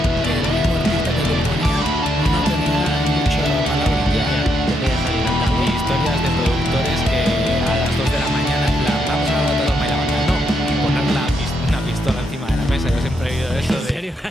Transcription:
Already playing: B3 E5
0.04 E1 E2 B2 E3, kick, ride
0.16 snare
0.23 E1 E2 B2 E3 A3 D5, ride
0.42 E1 E2 B2 E3 B3 E5, ride
0.63 E1 E2 B2 E3, kick, ride
0.83 E1 E2 B2 E3, snare, ride
1.03 E1 E2 B2 E3, ride
1.11 A3 D5
1.23 E1 E2 B2 E3, ride
1.45 E2 B2 E3, ride
1.62 D2 D3 A3 A4 D6, kick, crash
1.66 D4
1.77 snare
1.82 D2 D3 A3 D4 F#4 B5, ride
2.03 D2 D3 A3 D4 A5, ride
2.22 D2 D3 A3 F#4 B5, kick, ride
2.26 D4
2.43 D2 D3 A3 D4 A5, snare, ride
2.65 D2 D3 A3 D4, ride
2.84 D2 D3 A3 D4 F#5, ride
3.04 D3 A3 D4 F#5, ride
3.25 D2 D3 A3 D4, kick, ride
3.37 snare
3.44 D2 D3 A3 B3 D4 E5, ride
3.65 D2 D3 A3 D4 F#5, ride
3.86 D2 D3 A3 D4, kick, ride
4.06 D2 D3 A3 D4, kick
4.26 D2 D3 A3 D4
4.46 D2 D3 A3 D4, kick
4.66 D3 A3 D4, snare
4.84 E1 E2 B2 E3 E4 G5, kick, crash
5.05 E1 E2 B2 E3, ride
5.25 E1 E2 B2 E3 G4 B5, ride
5.44 E1 E2 B2 E3 G4 B5, kick, ride
5.65 E1 E2 B2 E3 G4 B5, snare, ride
5.84 E1 E2 B2 E3, ride
6.06 E1 E2 B2 E3 E4 A5, ride
6.26 E2 B2 E3, ride
6.45 E1 E2 B2 E3 E4 G5, kick, ride
6.66 E1 E2 B2 E3, ride
6.85 E1 E2 B2 E3, ride
7.05 E1 E2 B2 B3 E5, kick, ride
7.09 E3
7.26 E1 E2 B2 E3, snare, ride
7.46 E1 E2 B2 E3, ride
7.66 E1 E2 B2 E3, ride
7.86 E2 B2 E3, ride
8.05 D2 D3 A3 D4 A5, kick, crash
8.18 snare
8.26 D2 D3 A3 D4 E4 A5, ride
8.45 D2 D3 A3 D4 F#5, ride
8.49 D4
8.66 D2 D3 A3 D4 E4 A5, kick, ride
8.86 D2 D3 A3 D4 F#5, snare, ride
9.07 D2 D3 A3 D4, ride
9.27 D2 D3 A3 D4 E5, ride
9.48 D3 A3 D4, ride
9.66 D2 D3 A3 D4 F#5, kick, ride
9.79 snare
9.87 D2 D3 A3 D4, ride
10.07 D2 D3 A3 D4, ride
10.27 D2 D3 A3 D4, kick, ride
10.47 D2 D3 A3 D4, snare, ride
10.68 D2 D3 A3 D4, ride
10.88 D2 D3 A3 D4, high tom
11.09 D3 A3 D4, snare
11.28 E1 E2, kick, crash
11.69 A1 A2, kick, open hi-hat
12.08 G1 G2, kick, snare, open hi-hat
12.29 muted fingered electric bass stroke, muted overdriven electric guitar stroke
12.48 D2 D3, kick, open hi-hat
12.60 snare
12.68 E2 E3, kick
12.88 E1 E2, kick, open hi-hat
13.10 E1 E2
13.29 E1 E2, open hi-hat
13.49 E1 E2
13.69 snare, open hi-hat

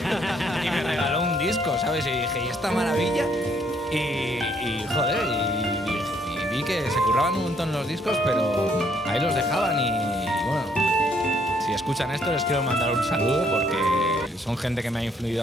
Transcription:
Already playing: A#3 D#4 G4
0.01 A#2
0.26 D#4
0.50 G3
0.75 G4
0.98 F3 C5 F5
1.24 C5
1.48 A3 C5 F5
1.74 F4
1.97 C3 F5
2.22 C5
2.46 G3
2.70 A3 A#4
2.95 A#2 F3 D4 F4
3.20 F4
3.44 F3 F4
3.69 D4
3.92 F3
4.17 F4
4.41 F3 G5
4.66 G4
4.79 A#4
4.90 A#2 F4 F5
5.15 D4 F5
5.39 F3 A#4
5.64 F4 F5
5.88 F3 D5
6.13 D4
6.36 F3 D5
6.62 A#4
6.85 F3 A4 C5
7.11 F4
7.35 C4 A4
7.60 A4
7.84 C3
8.08 F4 D#5
8.33 C4
8.57 G4
8.69 A4
8.80 A#2 F4 D5
9.05 D4 F5
9.29 F3 G4
9.41 A#4
9.54 F4 F5
9.78 A#2
10.03 D4
10.27 F3 A#5
10.51 A#4
10.75 F3 G4 A5
10.87 A4
11.00 D4
11.12 F4
11.24 C4 A4 A5
11.49 A4
11.72 C3
11.97 F4
12.21 C4 F5
12.47 A4
12.70 C3 E4 E5
12.95 D4 E5
13.19 G3 G4
13.44 E4 E5
13.68 G2 C5
13.93 D4
14.17 G3 C5

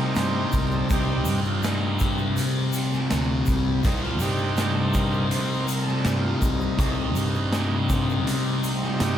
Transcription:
Already playing: C3 G3 C4 D#4
0.00 A#4
0.15 G2 C5, snare, closed hi-hat, shaker
0.52 C2 A#4, kick, closed hi-hat, shaker
0.71 A4, shaker
0.90 C2 C3 G3 C4 D#4 G4, kick, closed hi-hat, shaker
1.25 G2, closed hi-hat, shaker
1.45 F4, shaker
1.63 D#4, snare, closed hi-hat, shaker
1.99 kick, closed hi-hat, shaker
2.18 shaker
2.37 closed hi-hat, shaker
2.73 closed hi-hat, shaker
2.93 snare, shaker
3.11 D2, snare, closed hi-hat, shaker
3.46 C2, kick, closed hi-hat, shaker
3.84 C2 C3 G3 C4 D#4, kick, closed hi-hat, shaker
4.03 F4, snare
4.20 G2 G3 C4 D#4 G4, closed hi-hat, shaker
4.37 shaker
4.57 G4, snare, closed hi-hat, shaker
4.74 A4
4.93 A#4, kick, closed hi-hat, shaker
5.13 shaker
5.31 C4 C5, closed hi-hat, shaker
5.35 G3 D#4
5.65 A#4, closed hi-hat, shaker
5.82 A4
5.87 snare
6.01 G4
6.05 G2, snare, closed hi-hat, shaker
6.21 F4
6.40 C2 D#4, kick, closed hi-hat, shaker
6.61 shaker
6.78 C2 C3 G3 C4, kick, closed hi-hat, shaker
7.16 G2, closed hi-hat, shaker
7.35 shaker
7.53 snare, closed hi-hat, shaker
7.89 G3 C4 D#4, kick, snare, closed hi-hat, shaker
8.09 shaker
8.27 closed hi-hat, shaker
8.64 closed hi-hat, shaker
8.83 snare
9.00 G2 G4, snare, closed hi-hat, shaker

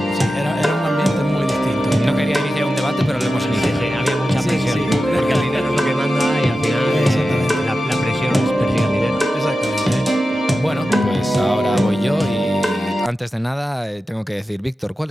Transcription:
Already playing: G2 F3 G3 A#3 D4 F4 G4 A#4 F5 A#5
0.01 A#1 A#3
0.20 A#1 D4 G5, kick, closed hi-hat
0.43 A#3
0.63 F3 D5 F5, cross-stick, closed hi-hat
0.86 D4 A#4 D5
1.01 G3 C4
1.06 C2 C3 D4 D#4 A#4 D5 D6, kick, closed hi-hat
1.11 A#4
1.29 A#3
1.49 C2 C3 D4, closed hi-hat
1.72 A#3
1.92 D4, kick, closed hi-hat
2.15 A#3
2.35 D#3, cross-stick, closed hi-hat
2.58 D4
2.78 A#1, closed hi-hat
3.01 A#1 A#3, kick
3.20 C3 D4, closed hi-hat
3.44 D2 A#3
3.63 D2 D4, kick, closed hi-hat
3.86 A#3
4.06 D#3, cross-stick, closed hi-hat
4.29 C2 D4, kick
4.49 C2 D#3, closed hi-hat
4.72 A#3
4.88 D3 A3 C4
4.92 D2 D4 F4 A4 C5 F5, kick, closed hi-hat
4.97 A#4
5.03 C5
5.15 F4
5.34 A4, kick, closed hi-hat
5.58 F4
5.77 C4, cross-stick, closed hi-hat
6.01 A4
6.20 D#2 C4, closed hi-hat
6.43 D#2 F4, kick
6.63 D3 A4, closed hi-hat
6.86 F2 F4
7.06 F2 A4, kick, closed hi-hat
7.29 F4
7.49 C4, cross-stick, closed hi-hat
7.72 A4
7.92 A#1 C4, closed hi-hat
8.15 F4
8.30 A#3 C4 D4
8.35 C2 D#4 G4 A#4 D5, kick, closed hi-hat
8.40 B4
8.46 C5
8.58 A#4
8.77 D5, kick, closed hi-hat
9.01 A#4
9.20 D#4, cross-stick, closed hi-hat
9.43 D5
9.63 C2 D#4, closed hi-hat
9.78 closed hi-hat
9.86 C2 A#4, kick
9.92 closed hi-hat
10.06 C4 D5, closed hi-hat
10.29 A#1 A#4
10.49 A#1 D5, kick, closed hi-hat
10.72 A#4
10.90 G#1 G#3 B3 D#4 F#4 G#4 F#5 B5, cross-stick, closed hi-hat
10.94 B4
11.15 F#1 D#5, kick
11.35 F1 F#4, kick, closed hi-hat
11.58 B4
11.73 G3 A#3
11.77 G1 G3 D4 F4 G4 D5 F5 A#5, kick, closed hi-hat
11.82 A#4
12.01 A#4
12.20 D5, kick, closed hi-hat
12.43 A#4
12.63 F4, cross-stick, closed hi-hat
12.86 D5

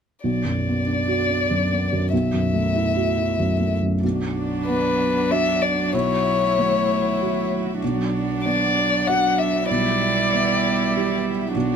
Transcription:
0.24 B1 D5
0.45 F#2
0.68 B3
0.87 D4
1.08 F#4
1.30 D4
1.51 F#2
1.71 B3
1.93 F#2
2.12 B1 E5
2.34 F#2
2.54 A3
2.75 E4
2.96 F#4
3.18 E4
3.39 F#2
3.60 A3
3.82 F#2
4.02 B1 F#3 B3 D4 F#4 D5
4.67 B3 B4
5.31 D4 F#4 E5
5.62 D5
5.93 B1 A3 E4 C#5 E5
6.59 A3
7.21 E4 F#4
7.81 B1 F#3 B3 D4 D5
8.44 B3 D5
9.07 D4 F#4 F#5
9.38 E5
9.68 B1 G3 E4 G4 D5 E5
10.33 B3
10.95 E4 G4
11.54 B1 F#3 D4 F#4 D5

